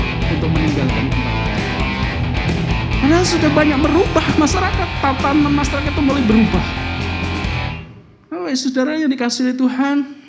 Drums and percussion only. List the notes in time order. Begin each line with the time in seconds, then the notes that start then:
0.00 kick
0.22 kick, crash
0.56 kick
0.67 snare, crash
0.89 kick
1.12 kick, crash
1.46 kick
1.57 snare, crash
1.80 kick
1.92 snare
2.03 kick, crash
2.37 kick
2.48 snare, crash
2.71 kick
2.93 kick, crash
3.40 snare
3.62 mid tom
3.73 floor tom
3.84 kick, crash
4.06 kick, open hi-hat
4.17 kick
4.28 snare, open hi-hat
4.51 kick, open hi-hat
4.64 snare
4.74 kick, open hi-hat
4.96 open hi-hat
5.19 snare, open hi-hat
5.42 open hi-hat
5.64 kick, open hi-hat
5.86 kick, open hi-hat
5.98 kick
6.09 snare, open hi-hat
6.31 kick, open hi-hat
6.44 snare
6.53 kick, open hi-hat
6.76 open hi-hat
7.00 snare
7.22 snare
7.34 snare
7.44 kick, crash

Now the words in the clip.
untuk meninggalkan tempat itu. Padahal sudah banyak merubah masyarakat, tatanan masyarakat itu mulai berubah. Oh, saudara yang dikasih Tuhan,